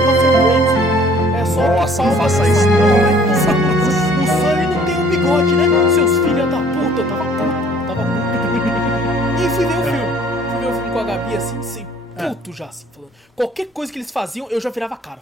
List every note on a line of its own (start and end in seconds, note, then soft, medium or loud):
0.00 0.60 F2 medium
0.00 2.06 F2 medium
0.00 1.80 C3 soft
0.00 0.73 C4 medium
0.00 1.59 C4 soft
0.00 0.53 C5 soft
0.00 0.76 C5 medium
0.00 0.78 C5 medium
0.00 0.72 C6 medium
0.00 0.76 C6 medium
0.13 1.38 F4 soft
0.33 0.41 F3 soft
0.33 0.41 A3 soft
0.33 0.48 A3 medium
0.33 0.73 A4 soft
0.33 0.48 C5 medium
0.33 0.53 F5 medium
0.54 0.95 C5 soft
0.75 1.88 F2 medium
0.75 0.84 F3 soft
0.75 1.17 A3 medium
0.75 0.84 A3 soft
0.75 1.16 A4 soft
0.75 1.17 A4 medium
0.75 1.18 A4 medium
0.75 1.16 A5 medium
0.75 1.18 A5 medium
0.97 2.07 C5 soft
1.17 1.25 F3 soft
1.17 1.25 A3 soft
1.17 2.07 A4 soft
1.39 2.66 F4 soft
1.59 1.67 F3 soft
1.59 1.68 A3 soft
1.59 1.76 A3 medium
1.59 2.06 C4 soft
1.59 1.75 C5 medium
1.59 1.80 F5 medium
1.81 2.06 C3 soft
2.02 3.39 F#2 medium
2.02 3.20 F#2 medium
2.02 2.11 F3 medium
2.02 3.32 G#3 medium
2.02 2.11 A#3 medium
2.02 3.37 G#4 medium
2.02 3.32 G#4 medium
2.02 3.31 G#5 medium
2.02 3.32 G#5 medium
2.25 3.39 C#3 soft
2.46 2.54 F3 soft
2.46 2.54 A#3 soft
2.46 3.39 A#3 soft
2.67 3.39 F4 soft
2.89 2.99 F3 soft
2.89 3.06 A#3 medium
2.89 2.99 A#3 soft
2.89 3.39 C#5 soft
2.89 3.06 C#5 medium
2.89 3.11 F#5 medium
3.13 3.39 A#4 soft
3.35 4.58 D#2 medium
3.35 4.78 D#3 medium
3.35 3.44 D#3 soft
3.35 4.75 F#3 medium
3.35 3.44 B3 soft
3.35 4.75 F#4 medium
3.35 4.74 F#5 medium
3.35 4.72 F#5 medium
3.59 4.78 B3 soft
3.81 3.90 D#3 soft
3.81 3.90 B3 soft
3.81 5.21 D#4 soft
4.04 4.50 D#5 soft
4.27 4.37 D#3 soft
4.27 4.37 B3 soft
4.27 4.45 B3 medium
4.27 4.78 B4 soft
4.27 4.44 D#5 soft
4.27 4.49 F#5 medium
4.51 5.97 D#5 soft
4.74 6.06 F2 medium
4.74 4.84 D#3 soft
4.74 6.23 F3 soft
4.74 6.22 F3 medium
4.74 4.83 C4 soft
4.74 6.21 F4 medium
4.74 6.26 F4 medium
4.74 6.21 F5 medium
4.74 6.25 F5 medium
4.98 6.51 C4 soft
5.22 5.30 D#3 soft
5.22 5.30 C4 soft
5.22 6.79 D#4 soft
5.47 6.29 A#4 soft
5.71 5.79 D#3 soft
5.71 5.79 C4 soft
5.71 5.90 C4 soft
5.71 7.37 C5 soft
5.71 5.90 D#5 soft
5.71 5.96 A#5 soft
5.98 7.66 D#5 soft
6.24 7.77 F2 soft
6.24 7.96 C3 soft
6.24 6.33 D#3 soft
6.24 10.15 F3 soft
6.24 6.33 A3 soft
6.24 7.94 C4 medium
6.24 7.96 C4 medium
6.24 7.92 C5 medium
6.24 7.96 C5 medium
6.52 8.00 C4 soft
6.80 6.89 D#3 soft
6.80 6.89 A3 soft
6.80 8.00 D#4 soft
7.09 8.00 A4 soft
7.38 7.48 D#3 soft
7.38 7.47 A3 soft
7.38 7.60 C4 soft
7.38 8.00 C5 soft
7.38 7.59 D#5 soft
7.38 7.66 A5 soft
7.67 7.99 D#5 soft
7.95 11.45 A#1 soft
7.95 11.85 A#2 soft
7.95 11.46 A#2 soft
7.95 11.44 A#3 soft
7.95 11.45 A#3 soft
7.95 11.45 C#4 soft
7.95 11.45 F4 soft
7.95 11.44 A#4 soft
7.95 11.44 C#5 soft
7.95 11.44 A#5 soft
7.95 11.45 A#5 soft
7.95 11.46 A#5 soft
8.01 11.50 A#3 soft
8.09 11.58 C#4 soft
8.16 11.65 F4 soft
8.23 11.72 A#4 soft
8.29 11.79 F5 soft